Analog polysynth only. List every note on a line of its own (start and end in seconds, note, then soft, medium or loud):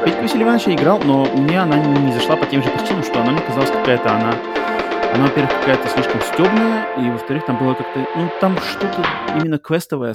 0.00 0.98 A#2 medium
0.00 0.98 G3 medium
0.00 0.98 F4 medium
1.01 1.69 C3 medium
1.01 1.69 A3 medium
1.01 1.69 F4 medium
1.72 1.94 C3 medium
1.72 1.94 A3 medium
1.72 1.94 F4 medium
1.96 2.64 C3 medium
1.96 2.64 A3 medium
1.96 2.64 F4 medium
2.67 2.88 C3 medium
2.67 2.88 A3 medium
2.67 2.88 F4 medium
2.90 3.58 C3 medium
2.90 3.58 A3 medium
2.90 3.58 F4 medium
3.61 3.83 C3 medium
3.61 3.83 A3 medium
3.61 3.83 F4 medium
3.85 4.53 C3 medium
3.85 4.53 A3 medium
3.85 4.53 F4 medium
4.56 4.77 C3 medium
4.56 4.77 A3 medium
4.56 4.77 F4 medium
4.79 5.25 C3 medium
4.79 5.25 A3 medium
4.79 5.25 F4 medium
5.26 5.72 C3 medium
5.26 5.72 A3 medium
5.26 5.72 F4 medium
5.74 6.19 C3 medium
5.74 6.19 A3 medium
5.74 6.19 F4 medium
6.21 6.66 C3 medium
6.21 6.66 A3 medium
6.21 6.66 F4 medium
8.57 9.25 A#2 medium
8.57 9.25 G3 medium
8.57 9.25 F4 medium
9.28 9.43 A#2 medium
9.28 9.43 G3 medium
9.28 9.43 F4 medium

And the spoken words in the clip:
Да, Петьку Василия Ивановича играл, но мне она не зашла по тем же причинам, что она мне казалась какая-то, она она, во-первых, какая-то слишком стебная, и, во-вторых, там было как-то, ну, там что-то именно квестовая